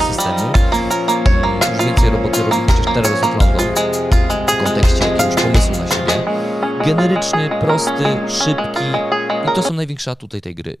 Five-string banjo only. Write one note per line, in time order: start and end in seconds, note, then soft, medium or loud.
0.00 0.17 D#4 medium
0.18 0.53 G3 medium
0.54 0.71 F4 medium
0.72 0.89 A#3 medium
0.91 1.07 A#4 medium
1.08 1.24 A#3 medium
1.26 1.43 C#5 medium
1.43 1.60 A#3 medium
1.61 1.78 F5 medium
1.79 1.96 F4 medium
1.97 2.31 A#3 medium
2.33 2.50 F4 medium
2.51 2.68 A#3 medium
2.69 2.85 A#4 medium
2.87 3.03 A#3 medium
3.05 3.22 C#5 medium
3.23 3.39 A#3 medium
3.41 3.57 F5 medium
3.59 3.75 F4 medium
3.76 4.10 G#3 medium
4.12 4.29 F4 medium
4.30 4.47 G#3 medium
4.48 4.64 G#4 medium
4.66 4.82 G#3 medium
4.84 5.00 C5 medium
5.02 5.17 G#3 medium
5.19 5.35 F5 medium
5.37 5.53 F4 medium
5.55 5.89 G#3 medium
5.91 6.08 F4 medium
6.09 6.26 G#3 medium
6.27 6.60 G#3 medium
6.63 6.79 C#4 medium
6.80 6.97 G#3 medium
6.98 7.14 F4 medium
7.16 7.32 G#3 medium
7.33 7.50 G#4 medium
7.51 7.67 G#3 medium
7.69 7.85 A#4 medium
7.87 8.03 C#4 medium
8.05 8.39 G#3 medium
8.40 8.57 C#4 medium
8.58 8.75 G#3 medium
8.76 8.92 F4 medium
8.94 9.10 G#3 medium
9.12 9.29 G#4 medium
9.30 9.46 G#3 medium
9.47 9.64 A#4 medium
9.65 9.69 C#4 medium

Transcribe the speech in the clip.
systemu. Mm, Tu już więcej roboty robi chociaż Terrors of London w kontekście jakiegoś pomysłu na siebie. Generyczny, prosty, szybki i to są największe atuty tej gry.